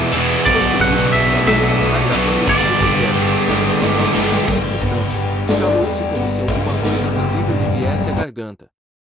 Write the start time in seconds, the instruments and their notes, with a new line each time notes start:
Already playing: distorted electric guitar E2 B2 E3 G#3 B3 E4
0.11 picked electric bass E1, distorted electric guitar B2 E3 B3 E4, ride
0.16 distorted electric guitar E2 E3 G#3
0.45 picked electric bass B1, distorted electric guitar B2 F#3 B3 D4, clean electric guitar D5, kick, ride
0.50 distorted electric guitar F#4 B4
0.80 picked electric bass B1, distorted electric guitar B3 D4 F#4 B4, clean electric guitar F#5, kick, ride
1.12 picked electric bass B1, clean electric guitar E5, ride
1.46 picked electric bass B1, distorted electric guitar B2 F#3 B3 D4 F#4 B4, clean electric guitar E5, snare, ride
1.80 picked electric bass B1, distorted electric guitar B3 D4 F#4 B4, ride
2.12 picked electric bass B1, distorted electric guitar F#3 B3 F#4 B4, ride
2.16 distorted electric guitar B2 B3 D4
2.46 picked electric bass G1, distorted electric guitar G2 D3 G3 B3 D4 G4, clean electric guitar D5, kick, ride
2.50 distorted electric guitar G3
2.80 picked electric bass G1, distorted electric guitar G3 B3 D4 G4, kick, ride
3.13 picked electric bass G1, ride
3.47 picked electric bass G1, distorted electric guitar G2 D3 G3 B3 D4 G4, snare
3.81 picked electric bass G1, distorted electric guitar G3 B3 D4 G4, snare
3.98 snare
4.13 picked electric bass G1, distorted electric guitar G2 D3 G3 D4 G4, snare
4.17 distorted electric guitar G3 B3
4.32 snare
4.47 picked electric bass G1, steel-string acoustic guitar G2, distorted electric guitar G2 D3, kick, crash
4.51 distorted electric guitar G3
4.81 picked electric bass G1, steel-string acoustic guitar B3, kick, closed hi-hat
5.13 picked electric bass G1, steel-string acoustic guitar G4, closed hi-hat
5.48 picked electric bass G1, steel-string acoustic guitar D4, snare, closed hi-hat
5.81 picked electric bass E2, steel-string acoustic guitar G3, closed hi-hat
6.15 picked electric bass G1, steel-string acoustic guitar B3, closed hi-hat
6.48 picked electric bass G1, distorted electric guitar G2 D3 G3, steel-string acoustic guitar G2, kick, snare
6.67 snare
6.82 picked electric bass G1, steel-string acoustic guitar B3, snare
7.00 high tom
7.14 picked electric bass G1, steel-string acoustic guitar G4, high tom
7.32 mid tom
7.48 steel-string acoustic guitar D4, mid tom
7.66 mid tom
7.81 picked electric bass G1, steel-string acoustic guitar G3, mid tom
8.00 floor tom
8.15 picked electric bass G1, steel-string acoustic guitar B3, floor tom